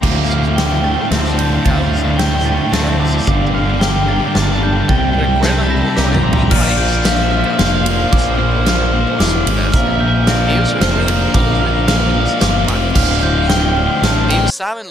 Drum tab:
CC |x-----------------|------------------|------------------|------------------|
RD |------x-----x--x--|x-----x-----x-----|------------------|------------------|
SD |------o-----o-----|------o-----o-----|------o-----o-----|------o-----o-----|
T2 |------------------|------------------|------------------|--------------o---|
FT |------------------|------------------|------------------|----------------o-|
BD |o-----------------|o-----------------|o-----------------|o-----------------|

CC |x-----------------|------------------|------------------|------------------|
RD |------x-----x--x--|x-----x-----x--x--|x-----x-----x--x--|x-----x-----x--x--|
SD |------o-----o-----|------o-----o-----|------o-----o-----|------o-----o-----|
T2 |------------------|------------------|------------------|------------------|
FT |------------------|------------------|------------------|------------------|
BD |o-----------------|o-----------------|o-----------------|o-----------------|

CC |x-----------------|
RD |------x-----x--x--|
SD |------o-----o-----|
T2 |------------------|
FT |------------------|
BD |o-----------------|